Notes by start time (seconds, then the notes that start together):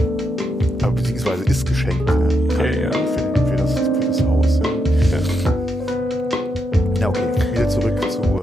Already playing: E3 A3 B3 D4 A4 B4 D5
0.19 closed hi-hat
0.38 G3 G4, cross-stick, closed hi-hat
0.61 kick, closed hi-hat
0.80 B1, closed hi-hat
1.05 closed hi-hat
1.26 cross-stick, closed hi-hat
1.47 C2, kick, closed hi-hat
1.66 C2, closed hi-hat
1.91 cross-stick, closed hi-hat
2.00 G#4
2.07 D2 F#3 A3 C4 D#4 A4, kick, closed hi-hat
2.30 closed hi-hat
2.49 B3 B4, closed hi-hat
2.73 closed hi-hat
2.91 D#4 D#5, cross-stick, closed hi-hat
3.16 muted fingered electric bass stroke, closed hi-hat
3.34 C2 D4 D5, kick, closed hi-hat
3.58 closed hi-hat
3.76 C4 C5, closed hi-hat
4.02 closed hi-hat
4.18 D2, kick, closed hi-hat
4.43 closed hi-hat
4.61 A3 A4, cross-stick, closed hi-hat
4.85 D2, closed hi-hat
5.02 F#1, kick, closed hi-hat
5.29 cross-stick, closed hi-hat
5.46 G1 B3 B4, kick, closed hi-hat
5.68 closed hi-hat
5.80 C5
5.88 B3 B4, closed hi-hat
6.11 closed hi-hat
6.31 cross-stick, closed hi-hat
6.54 muted fingered electric bass stroke, closed hi-hat
6.72 F#1 F#3 A3 B3 A4, kick, closed hi-hat
6.96 closed hi-hat
7.07 C5
7.14 B3 B4, cross-stick, closed hi-hat
7.37 kick, closed hi-hat
7.56 G1 D4 D5, closed hi-hat
7.81 closed hi-hat
7.98 B3 B4, closed hi-hat
8.02 cross-stick
8.23 G1, kick, closed hi-hat